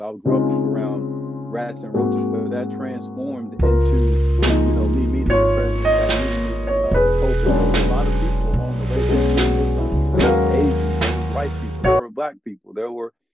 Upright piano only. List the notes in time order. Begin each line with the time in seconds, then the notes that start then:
0.25 C#3 G#3 C4 D#4
0.30 F4
1.94 G#2 G#3 A#3 C4 F#4
3.62 F4 A#4
4.38 F3 G#3
4.46 A#3 D#4
5.30 F4 C#5
5.85 D#5
6.67 C#5
6.94 G#4 B4
7.45 F#3 G#3 C#4
7.49 D4
8.96 G#4
9.09 G#3 B3 C#4
9.38 F#4
9.79 E4
10.13 F#3 G#3
10.20 C#4 F#4 A#4
10.25 F5
11.84 F#4 C#5